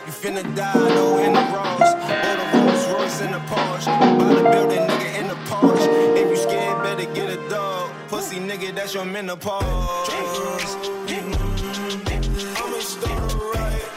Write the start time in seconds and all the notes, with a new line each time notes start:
0.44 D#2, brush sweep, kick
0.74 D3 F3 G3 A#3
0.88 snare, hi-hat pedal
1.12 G5
1.22 G#5
1.33 G5, snare, hi-hat pedal
1.63 C2, snare
1.78 C#2 F5, brush sweep, kick
2.08 D#5, kick, ride
2.23 hi-hat pedal
2.52 D#3 F3 G#3 B3 D#5, snare
2.64 C5 C#5, snare, hi-hat pedal
2.98 snare
3.12 D#2, brush sweep, kick
3.56 snare, hi-hat pedal
3.87 G#5, snare
4.00 D#3 F#3 G#3 B3 G5, snare, hi-hat pedal
4.29 E2 D3 F3 G3 A#3, snare
4.44 D#2 F5, brush sweep, kick
4.76 E5
4.88 D#5, snare, hi-hat pedal
5.62 D#2 D3 F3 G3 A#3
5.72 D#3
5.77 D#2 D#5, kick, open hi-hat
5.81 G3
6.22 F4
6.29 A#4
6.37 D5
6.47 F5
6.57 A#5
6.67 D6
6.80 F6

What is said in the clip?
You finna die, no in the Ross. Bought a Rolls Royce in the Porsche. Buy the building, nigga, in the Porsche. If you scared, better get a dog. Pussy nigga, that's your menopause. I'ma start a riot.